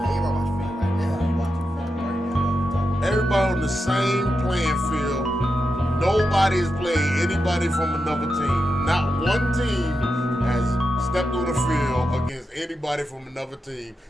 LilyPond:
<<
  \new Staff \with { instrumentName = "Glockenspiel" } { \time 4/4 \key b \major \tempo 4 = 78 ais''2 r4 cis'''4 | fis'''4 dis'''4 cis'''8. b''16 dis'''4 | gis'''4 fis'''4 e'''8. dis'''16 cis'''4 | fis'''4 dis'''4 cis'''4 b''4 | }
  \new Staff \with { instrumentName = "Clean electric guitar" } { \time 4/4 \key b \major <fis, e ais cis'>8. <e ais cis'>16 <fis, e ais cis'>8 <fis, e ais cis'>16 <e ais cis'>8 <e ais cis'>16 <fis, e ais cis'>8 <fis, e ais cis'>8 <fis, e ais cis'>16 <e ais cis'>16 | <b, fis ais dis'>8. <fis ais dis'>16 <b, fis ais dis'>8 <b, fis ais dis'>16 <fis ais dis'>8 <fis ais dis'>16 <b, fis ais dis'>8 <b, fis ais dis'>8 <b, fis ais dis'>16 <fis ais dis'>16 | <fis, e ais cis'>8. <e ais cis'>16 <fis, e ais cis'>8 <fis, e ais cis'>16 <e ais cis'>8 <e ais cis'>16 <fis, e ais cis'>8 <fis, e ais cis'>8 <fis, e ais cis'>16 <e ais cis'>16 | <b, fis ais dis'>8. <fis ais dis'>16 <b, fis ais dis'>8 <b, fis ais dis'>16 <fis ais dis'>8 <fis ais dis'>16 <b, fis ais dis'>8 <b, fis ais dis'>8 <b, fis ais dis'>16 <fis ais dis'>16 | }
  \new Staff \with { instrumentName = "Picked electric bass" } { \clef bass \time 4/4 \key b \major fis,,4 fis,8 e,4. fis,,8 fis,,8 | b,,4 b,8 b,,4. b,,8 e,,8 | fis,,4 fis,8 e,4. fis,,8 fis,,8 | b,,4 b,8 b,,4. b,,8 e,,8 | }
>>